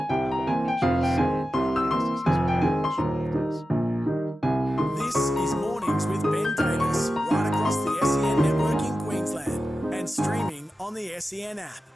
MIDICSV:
0, 0, Header, 1, 2, 480
1, 0, Start_track
1, 0, Key_signature, -4, "major"
1, 0, Tempo, 359281
1, 155, Time_signature, 4, 2, 24, 8
1, 14021, End_track
2, 0, Start_track
2, 0, Title_t, "Upright piano"
2, 0, Program_c, 0, 0
2, 0, Note_on_c, 0, 80, 74
2, 125, Note_on_c, 0, 79, 85
2, 130, Note_on_c, 0, 36, 57
2, 132, Note_on_c, 0, 48, 63
2, 142, Note_off_c, 0, 80, 0
2, 402, Control_c, 0, 64, 127
2, 421, Note_on_c, 0, 82, 86
2, 432, Note_off_c, 0, 79, 0
2, 549, Note_off_c, 0, 36, 0
2, 550, Note_off_c, 0, 48, 0
2, 622, Note_off_c, 0, 82, 0
2, 629, Note_on_c, 0, 52, 41
2, 629, Note_on_c, 0, 58, 39
2, 632, Note_on_c, 0, 80, 86
2, 635, Note_on_c, 0, 60, 46
2, 650, Control_c, 0, 64, 0
2, 894, Note_off_c, 0, 58, 0
2, 895, Note_off_c, 0, 52, 0
2, 899, Note_off_c, 0, 60, 0
2, 906, Note_on_c, 0, 79, 89
2, 925, Note_off_c, 0, 80, 0
2, 1096, Note_on_c, 0, 77, 93
2, 1097, Note_on_c, 0, 41, 86
2, 1101, Note_on_c, 0, 29, 66
2, 1105, Note_off_c, 0, 79, 0
2, 1356, Control_c, 0, 64, 127
2, 1371, Note_on_c, 0, 79, 85
2, 1397, Note_off_c, 0, 77, 0
2, 1513, Note_off_c, 0, 41, 0
2, 1515, Note_off_c, 0, 29, 0
2, 1571, Note_on_c, 0, 51, 43
2, 1573, Note_on_c, 0, 80, 92
2, 1577, Note_off_c, 0, 79, 0
2, 1579, Note_on_c, 0, 56, 45
2, 1584, Note_on_c, 0, 60, 60
2, 1613, Control_c, 0, 64, 0
2, 1842, Note_off_c, 0, 51, 0
2, 1848, Note_off_c, 0, 56, 0
2, 1851, Note_off_c, 0, 60, 0
2, 2052, Note_on_c, 0, 84, 92
2, 2053, Note_on_c, 0, 36, 61
2, 2054, Note_on_c, 0, 48, 67
2, 2064, Note_off_c, 0, 80, 0
2, 2316, Control_c, 0, 64, 127
2, 2351, Note_on_c, 0, 88, 108
2, 2356, Note_off_c, 0, 84, 0
2, 2471, Note_off_c, 0, 36, 0
2, 2471, Note_off_c, 0, 48, 0
2, 2547, Note_off_c, 0, 88, 0
2, 2548, Note_on_c, 0, 52, 37
2, 2548, Note_on_c, 0, 84, 102
2, 2563, Note_on_c, 0, 58, 41
2, 2567, Note_on_c, 0, 60, 44
2, 2573, Control_c, 0, 64, 0
2, 2814, Note_off_c, 0, 52, 0
2, 2825, Note_off_c, 0, 58, 0
2, 2828, Note_off_c, 0, 60, 0
2, 3022, Note_on_c, 0, 80, 101
2, 3024, Note_on_c, 0, 41, 71
2, 3031, Note_on_c, 0, 29, 80
2, 3032, Note_off_c, 0, 84, 0
2, 3271, Control_c, 0, 64, 127
2, 3310, Note_on_c, 0, 79, 92
2, 3321, Note_off_c, 0, 80, 0
2, 3437, Note_off_c, 0, 41, 0
2, 3441, Note_off_c, 0, 29, 0
2, 3494, Note_on_c, 0, 80, 90
2, 3498, Note_on_c, 0, 56, 45
2, 3499, Note_on_c, 0, 51, 48
2, 3507, Note_off_c, 0, 79, 0
2, 3517, Note_on_c, 0, 60, 46
2, 3537, Control_c, 0, 64, 0
2, 3767, Note_off_c, 0, 56, 0
2, 3768, Note_off_c, 0, 51, 0
2, 3780, Note_off_c, 0, 60, 0
2, 3793, Note_on_c, 0, 84, 96
2, 3797, Note_off_c, 0, 80, 0
2, 3978, Note_on_c, 0, 82, 67
2, 3979, Note_on_c, 0, 27, 53
2, 3984, Note_on_c, 0, 39, 63
2, 3989, Note_off_c, 0, 84, 0
2, 4224, Control_c, 0, 64, 127
2, 4395, Note_off_c, 0, 27, 0
2, 4397, Note_off_c, 0, 39, 0
2, 4463, Note_on_c, 0, 51, 35
2, 4468, Note_on_c, 0, 55, 36
2, 4471, Note_on_c, 0, 63, 41
2, 4495, Control_c, 0, 64, 0
2, 4731, Note_off_c, 0, 51, 0
2, 4735, Note_off_c, 0, 55, 0
2, 4737, Note_off_c, 0, 63, 0
2, 4943, Note_on_c, 0, 34, 58
2, 4948, Note_on_c, 0, 46, 57
2, 5357, Note_off_c, 0, 34, 0
2, 5360, Note_off_c, 0, 46, 0
2, 5425, Note_on_c, 0, 51, 44
2, 5434, Note_on_c, 0, 63, 39
2, 5439, Note_on_c, 0, 55, 40
2, 5693, Note_off_c, 0, 51, 0
2, 5699, Note_off_c, 0, 63, 0
2, 5703, Note_off_c, 0, 55, 0
2, 5720, Note_off_c, 0, 82, 0
2, 5912, Note_on_c, 0, 48, 50
2, 5915, Note_on_c, 0, 80, 77
2, 5918, Note_on_c, 0, 36, 60
2, 6160, Control_c, 0, 64, 127
2, 6323, Note_off_c, 0, 48, 0
2, 6326, Note_off_c, 0, 36, 0
2, 6382, Note_on_c, 0, 84, 80
2, 6392, Note_on_c, 0, 51, 37
2, 6392, Note_on_c, 0, 56, 38
2, 6397, Note_off_c, 0, 80, 0
2, 6399, Note_on_c, 0, 68, 42
2, 6415, Control_c, 0, 64, 0
2, 6658, Note_off_c, 0, 51, 0
2, 6658, Note_off_c, 0, 56, 0
2, 6663, Note_off_c, 0, 68, 0
2, 6682, Note_off_c, 0, 84, 0
2, 6682, Note_on_c, 0, 87, 89
2, 6874, Note_off_c, 0, 87, 0
2, 6876, Note_on_c, 0, 85, 94
2, 6880, Note_on_c, 0, 37, 60
2, 6882, Note_on_c, 0, 49, 76
2, 7096, Control_c, 0, 64, 127
2, 7161, Note_on_c, 0, 82, 78
2, 7169, Note_off_c, 0, 85, 0
2, 7288, Note_off_c, 0, 37, 0
2, 7289, Note_off_c, 0, 49, 0
2, 7359, Note_on_c, 0, 53, 41
2, 7370, Note_on_c, 0, 56, 45
2, 7370, Note_on_c, 0, 68, 47
2, 7379, Control_c, 0, 64, 0
2, 7623, Note_off_c, 0, 53, 0
2, 7631, Note_off_c, 0, 56, 0
2, 7631, Note_off_c, 0, 68, 0
2, 7761, Note_off_c, 0, 82, 0
2, 7776, Note_on_c, 0, 85, 64
2, 7844, Note_off_c, 0, 85, 0
2, 7846, Note_on_c, 0, 84, 70
2, 7848, Note_on_c, 0, 32, 56
2, 7851, Note_on_c, 0, 44, 64
2, 8080, Control_c, 0, 64, 127
2, 8252, Note_off_c, 0, 32, 0
2, 8254, Note_off_c, 0, 44, 0
2, 8323, Note_off_c, 0, 84, 0
2, 8327, Note_on_c, 0, 51, 45
2, 8336, Note_on_c, 0, 56, 47
2, 8337, Control_c, 0, 64, 0
2, 8340, Note_on_c, 0, 87, 88
2, 8341, Note_on_c, 0, 68, 50
2, 8589, Note_off_c, 0, 51, 0
2, 8596, Note_off_c, 0, 56, 0
2, 8599, Note_off_c, 0, 68, 0
2, 8611, Note_on_c, 0, 91, 89
2, 8622, Note_off_c, 0, 87, 0
2, 8793, Note_on_c, 0, 89, 96
2, 8799, Note_off_c, 0, 91, 0
2, 8799, Note_on_c, 0, 27, 72
2, 8803, Note_on_c, 0, 39, 81
2, 9037, Control_c, 0, 64, 127
2, 9085, Note_on_c, 0, 85, 101
2, 9088, Note_off_c, 0, 89, 0
2, 9208, Note_off_c, 0, 27, 0
2, 9210, Note_off_c, 0, 39, 0
2, 9262, Note_on_c, 0, 53, 49
2, 9272, Note_on_c, 0, 67, 58
2, 9278, Note_on_c, 0, 58, 49
2, 9301, Control_c, 0, 64, 0
2, 9531, Note_off_c, 0, 53, 0
2, 9539, Note_off_c, 0, 67, 0
2, 9543, Note_off_c, 0, 58, 0
2, 9567, Note_on_c, 0, 82, 93
2, 9568, Note_off_c, 0, 85, 0
2, 9758, Note_off_c, 0, 82, 0
2, 9765, Note_on_c, 0, 44, 79
2, 9765, Note_on_c, 0, 80, 81
2, 9768, Note_on_c, 0, 32, 62
2, 9987, Control_c, 0, 64, 127
2, 10053, Note_on_c, 0, 82, 104
2, 10055, Note_off_c, 0, 80, 0
2, 10171, Note_off_c, 0, 44, 0
2, 10173, Note_off_c, 0, 32, 0
2, 10222, Note_on_c, 0, 84, 94
2, 10229, Note_on_c, 0, 56, 53
2, 10232, Note_on_c, 0, 60, 44
2, 10241, Note_off_c, 0, 82, 0
2, 10242, Note_on_c, 0, 68, 52
2, 10258, Control_c, 0, 64, 0
2, 10496, Note_off_c, 0, 56, 0
2, 10499, Note_off_c, 0, 60, 0
2, 10506, Note_off_c, 0, 68, 0
2, 10513, Note_on_c, 0, 87, 99
2, 10523, Note_off_c, 0, 84, 0
2, 10706, Note_on_c, 0, 56, 49
2, 10709, Note_on_c, 0, 85, 102
2, 10711, Note_off_c, 0, 87, 0
2, 10713, Note_on_c, 0, 49, 89
2, 10714, Note_on_c, 0, 37, 67
2, 10715, Note_on_c, 0, 61, 51
2, 10724, Note_on_c, 0, 65, 42
2, 10974, Note_off_c, 0, 56, 0
2, 10975, Control_c, 0, 64, 127
2, 10980, Note_off_c, 0, 61, 0
2, 10987, Note_off_c, 0, 65, 0
2, 10997, Note_on_c, 0, 82, 99
2, 11007, Note_off_c, 0, 85, 0
2, 11124, Note_off_c, 0, 49, 0
2, 11125, Note_off_c, 0, 37, 0
2, 11189, Note_on_c, 0, 51, 77
2, 11190, Note_on_c, 0, 84, 83
2, 11193, Note_off_c, 0, 82, 0
2, 11194, Note_on_c, 0, 39, 61
2, 11198, Note_on_c, 0, 55, 41
2, 11201, Note_on_c, 0, 61, 41
2, 11211, Control_c, 0, 64, 0
2, 11214, Note_on_c, 0, 64, 44
2, 11454, Control_c, 0, 64, 127
2, 11462, Note_off_c, 0, 55, 0
2, 11465, Note_off_c, 0, 61, 0
2, 11474, Note_off_c, 0, 64, 0
2, 11477, Note_on_c, 0, 82, 87
2, 11487, Note_off_c, 0, 84, 0
2, 11602, Note_off_c, 0, 51, 0
2, 11605, Note_off_c, 0, 39, 0
2, 11666, Note_on_c, 0, 80, 57
2, 11667, Note_on_c, 0, 44, 52
2, 11668, Note_on_c, 0, 32, 51
2, 11673, Note_off_c, 0, 82, 0
2, 11691, Control_c, 0, 64, 0
2, 11919, Control_c, 0, 64, 127
2, 12080, Note_off_c, 0, 44, 0
2, 12081, Note_off_c, 0, 32, 0
2, 12166, Note_on_c, 0, 56, 30
2, 12170, Note_on_c, 0, 60, 37
2, 12179, Control_c, 0, 64, 0
2, 12183, Note_on_c, 0, 63, 44
2, 12428, Note_off_c, 0, 56, 0
2, 12431, Note_off_c, 0, 60, 0
2, 12440, Note_off_c, 0, 63, 0
2, 12643, Note_on_c, 0, 39, 50
2, 12647, Note_on_c, 0, 27, 57
2, 13049, Note_off_c, 0, 39, 0
2, 13052, Note_off_c, 0, 27, 0
2, 13112, Note_off_c, 0, 80, 0
2, 13123, Note_on_c, 0, 56, 30
2, 13124, Note_on_c, 0, 60, 34
2, 13137, Note_on_c, 0, 63, 40
2, 13386, Note_off_c, 0, 56, 0
2, 13387, Note_off_c, 0, 60, 0
2, 13396, Note_off_c, 0, 63, 0
2, 13601, Note_on_c, 0, 44, 60
2, 13605, Note_on_c, 0, 32, 52
2, 13607, Note_on_c, 0, 80, 68
2, 13850, Control_c, 0, 64, 127
2, 13882, Note_on_c, 0, 82, 76
2, 13894, Note_off_c, 0, 80, 0
2, 14008, Note_off_c, 0, 44, 0
2, 14010, Note_off_c, 0, 32, 0
2, 14021, Note_off_c, 0, 82, 0
2, 14021, End_track
0, 0, End_of_file